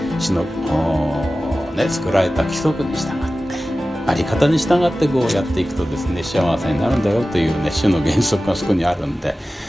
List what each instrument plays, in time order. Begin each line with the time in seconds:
Already playing: grand piano A3 C4 E4 B4, clean electric guitar A4, steel-string acoustic guitar B4
0.00 steel-string acoustic guitar A3 E4
0.09 steel-string acoustic guitar A2 E3 A3 C4 E4 B4, shaker
0.37 steel-string acoustic guitar A3 C4 E4 B4, shaker
0.53 steel-string acoustic guitar A3 C4 E4 B4
0.65 steel-string acoustic guitar A2 E3 A3 C4 E4 B4, snare, shaker
0.82 steel-string acoustic guitar A3 C4 E4 B4
0.94 clean electric guitar C4, kick, shaker
1.10 steel-string acoustic guitar E4 B4, shaker
1.15 steel-string acoustic guitar A3 C4
1.22 clean electric guitar B4, kick, shaker
1.39 steel-string acoustic guitar C4 E4 B4, snare
1.43 steel-string acoustic guitar A3
1.51 steel-string acoustic guitar A3 C4 E4, kick, shaker
1.56 steel-string acoustic guitar B4
1.79 steel-string acoustic guitar A2 E3 A3 C4 E4 B4, grand piano D4 B4, snare, shaker
2.09 steel-string acoustic guitar A3 C4 E4 B4, grand piano F#4 D5, shaker
2.24 steel-string acoustic guitar A3 C4 E4 B4, grand piano E4 C5, shaker
2.36 steel-string acoustic guitar C3 E3 G3 C4 E4, grand piano G3 C4 E4 C5, kick, shaker
2.40 steel-string acoustic guitar C5
2.65 steel-string acoustic guitar G3 C4 E4 C5, shaker
2.80 steel-string acoustic guitar G3 C4 E4 C5, shaker
2.93 steel-string acoustic guitar C3 E3 G3 C4 E4 C5, snare, shaker
3.09 steel-string acoustic guitar G3 C4 E4 C5
3.21 clean electric guitar C4, kick, shaker
3.38 shaker
3.50 clean electric guitar C5, shaker
3.66 steel-string acoustic guitar G3 C4 E4 C5, snare
3.78 steel-string acoustic guitar G3 C4 E4 C5, grand piano C5 A5, shaker
3.94 grand piano B4 G5, shaker
4.07 steel-string acoustic guitar C3 E3 G3 C4 E4 C5, snare, shaker
4.23 grand piano G4 E5
4.34 grand piano A3 C4 E4 B4, steel-string acoustic guitar A3 C4 A4, kick, shaker
4.38 steel-string acoustic guitar B4
4.51 steel-string acoustic guitar C4 A4 B4, shaker
4.55 steel-string acoustic guitar A3
4.64 steel-string acoustic guitar A2 E3 A3 C4 A4 B4, shaker
4.92 steel-string acoustic guitar A3 C4 A4 B4, shaker
5.07 steel-string acoustic guitar A3 C4 A4 B4, shaker
5.20 steel-string acoustic guitar A2 E3 A3 C4 A4 B4, clean electric guitar E4, snare, shaker
5.35 steel-string acoustic guitar A3 C4 A4 B4
5.48 clean electric guitar C4, kick, shaker
5.65 shaker
5.77 clean electric guitar B4, kick, shaker
5.92 steel-string acoustic guitar A3 C4 A4 B4, snare
6.05 steel-string acoustic guitar A3 C4 A4 B4, clean electric guitar E4, kick, shaker
6.21 shaker
6.34 steel-string acoustic guitar A2 E3 A3 C4 A4 B4, snare, shaker
6.61 grand piano A3 C4 E4 G4, steel-string acoustic guitar A3 C4 A4, clean electric guitar E4, shaker
6.66 steel-string acoustic guitar B4
6.78 steel-string acoustic guitar A3 C4 A4 B4, shaker
6.90 steel-string acoustic guitar G3 D4 G4 A4, grand piano A3 D4 G4 D5, string section D4 G4 A4, kick, shaker
7.19 steel-string acoustic guitar G3 D4 G4 A4, shaker
7.34 steel-string acoustic guitar D4 G4 A4, shaker
7.46 steel-string acoustic guitar G3 D4 G4 A4, snare, shaker
7.76 clean electric guitar D4, kick, shaker
7.91 steel-string acoustic guitar D4 G4 A4
8.04 clean electric guitar A4, shaker
8.20 steel-string acoustic guitar D4 G4 A4
8.33 steel-string acoustic guitar G3 D4 G4 A4, shaker
8.60 steel-string acoustic guitar G3 D4 G4 A4, snare, shaker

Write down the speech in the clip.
主のおね作られた規則に従ってあり方に従ってこうやっていくとですね幸せになるんだよというね主の原則がそこにあるんで、